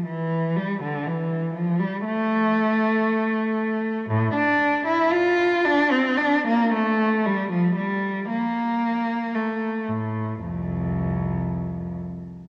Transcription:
X:1
M:4/4
L:1/16
Q:1/4=57
K:F
V:1 name="Cello" clef=bass
E,2 G, D, E,2 F, G, A,8 | A,, D2 E F2 D C D B, A,2 G, F, G,2 | B,4 A,2 A,,2 [C,,F,,]6 z2 |]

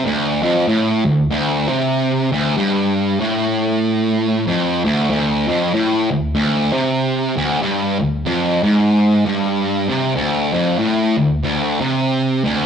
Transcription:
X:1
M:4/4
L:1/8
Q:"Swing" 1/4=95
K:Dm
V:1 name="Distorted electric guitar" clef=bass
D,, F,, A,, D,, D,, C,2 D,, | G,,2 A,,4 F,, D,, | D,, F,, A,, D,, D,, C,2 D,, | G,, D,, F,, ^G,,2 =G,,2 C, |
D,, F,, A,, D,, D,, C,2 D,, |]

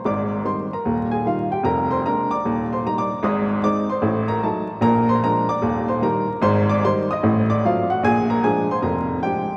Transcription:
X:1
M:4/4
L:1/16
Q:"Swing" 1/4=150
K:Eb
V:1 name="Upright piano"
[dd']4 [cc']2 [Bb]4 [Aa]2 [Ff]2 [Gg]2 | [Bb]2 [cc']2 [Bb]2 [dd']4 [cc']2 b [dd']3 | [ee']4 [dd']2 [cc']4 [Bb]2 [=A=a]2 z2 | [Bb]2 [cc']2 [Bb]2 [dd']4 [cc']2 [Bb]4 |
[cc']2 [dd']2 [cc']2 [ee']4 [dd']2 [Ff]2 [^F^f]2 | [Aa]2 [Bb]2 [Aa]2 [cc']2 [Bb]4 [Gg]4 |]
V:2 name="Upright piano" clef=bass
[A,,,A,,]4 [E,G,C]4 [E,,,E,,]4 [E,G,E]4 | [F,,,F,,]4 [A,B,D]4 [E,,,E,,]4 [G,B,E]4 | [A,,,A,,]4 [A,CE]4 [=A,,,=A,,]4 [^F,=A,E]4 | [B,,,B,,]4 [F,A,D]4 [E,,,E,,]4 [E,G,E]4 |
[A,,,A,,]4 [E,G,E]4 [=A,,,=A,,]4 [^F,=A,C]4 | [B,,,B,,]4 [F,A,D]4 [F,,,F,,]4 [F,A,D]4 |]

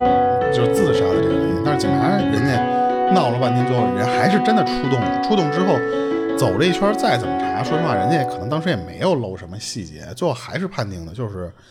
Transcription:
X:1
M:7/4
L:1/8
Q:1/4=168
K:Bdor
V:1 name="Qanun"
C2 A C A C E C2 F C F C G | B,2 F B, F B, F B,2 F B, F B, B | C2 A C A C E C2 F C F C G | [B,DFB]12- [B,DFB]2 |]
V:2 name="Upright bass" clef=bass
F,,,2 C,,2 F,,,2 C,,2 F,,,2 C,,2 F,,,2 | z12 z2 | z12 z2 | z12 z2 |]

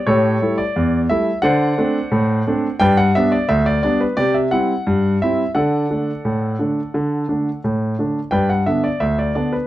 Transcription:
X:1
M:2/4
L:1/16
Q:1/4=87
K:G
V:1 name="Grand piano"
[GA^c]3 d3 e2 | [cdf]8 | [Bdg] f e d e d d B | [Gd] e f4 e2 |
[Adf]8- | [Adf]4 z4 | [Bdg] f e d e d d B |]
V:2 name="Grand piano"
A,,2 [G,A,E]2 E,,2 [G,A,E]2 | D,2 [A,CD]2 A,,2 [A,CD]2 | G,,2 [G,B,D]2 D,,2 [G,B,D]2 | C,2 [G,CE]2 G,,2 [G,CE]2 |
D,2 [D,A,D]2 A,,2 [D,A,D]2 | D,2 [D,A,D]2 A,,2 [D,A,D]2 | G,,2 [D,B,D]2 D,,2 [D,B,D]2 |]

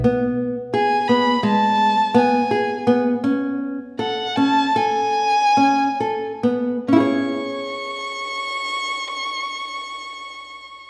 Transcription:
X:1
M:9/8
L:1/8
Q:3/8=50
K:Alyd
V:1 name="Violin"
z2 g b a2 g2 z | z2 f a g4 z | c'8- c' |]
V:2 name="Nylon-string guitar"
B,2 G B, G,2 B, G B, | C2 A C A2 C A B, | [CEGc]8- [CEGc] |]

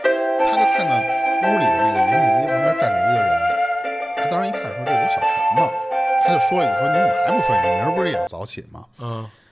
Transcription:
X:1
M:4/4
L:1/16
Q:1/4=87
K:Dm
V:1 name="Quena"
z2 a g3 g2 a3 g3 e2 | f8 z4 g2 a2 | a2 g4 f4 a4 z2 |]
V:2 name="Charango"
[EGceg]2 [Eceg] [Ecg] [EGceg]2 [Eceg] [Ecg] [EGceg]2 [Eceg] [Ecg] [EGceg]2 [Eceg] [Ecg] | [Adf]2 [Adf] [df] [Adf]2 [Adf] [df] [Adf]2 [Adf] [df] [Adf]2 [Adf] [df] | [Acf]2 [Acf] [cf] [Acf]2 [Acf] [cf] [Acf]2 [Acf] [cf] [Acf]2 [Acf] [cf] |]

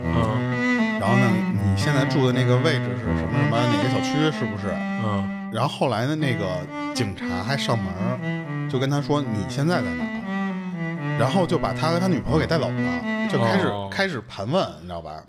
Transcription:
X:1
M:6/8
L:1/8
Q:3/8=79
K:Bphr
V:1 name="Cello" clef=bass
E,, B,, B, A, G, F, | G,, D, C, B,,3 | E,, D, D C2 A, | G,3 z3 |
E, D, D C B, A, | G, F, E, D, C, B,, | C, B,, B, A, G, F, | E, D, C, B,,3 |
E,, B,, B, A, G, F, |]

